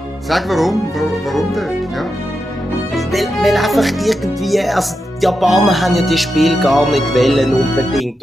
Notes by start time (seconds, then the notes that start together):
Already playing: C#4 F4 G#4 C#5 F5
0.03 C#2
0.24 C#4 F4 G#4 C#5 F5
0.44 F#1 C#4 F#4 C#5 F#5
0.66 C#4 F#4 G#4 C#5 G#5
0.86 F#1 A#4 A#5
1.07 C#4 F#4 C#5
1.28 F#1 G#4 G#5
1.49 C#4 F#4 C#5
1.68 F#1 F#4 F#5
1.89 B3 F4 F#4 D#5 F5
2.09 F#1 D#4 D#5
2.30 B3 F#4 D#5
2.50 F#1
2.70 B3 D#4 F#4 D#5
2.90 E1 B3 E4 G#4 C#5 E5
3.11 B3 F#4 G#4 C#5 F#5
3.31 E1 G#4 G#5
3.53 B3 G#4 C#5
3.73 F#1 A#3 C#4 G#4 C#5 E5
3.94 A#3 D#4 G#4 D#5 E5
4.16 B1 B3 C#4 F#4 C#5 D#5
4.38 B3 F#4 D#5
4.59 B1 B3 D#4 B4
4.81 E4 D#5
5.02 B1 F#4
5.24 D#5
5.44 B1 G#3 D#4 F#4 G#5 G#6
5.86 F#3 D#4 F#4 F#5 F#6
6.27 F#3 D#4 F#4 F#5 F#6
6.68 A#1 C#3 E4 F#4 C#5 C#6
7.30 E3 E5 E6
7.50 F#3 E4 F#4 F#5 F#6
7.91 B1 G#3 D#4 F#4 G#5 G#6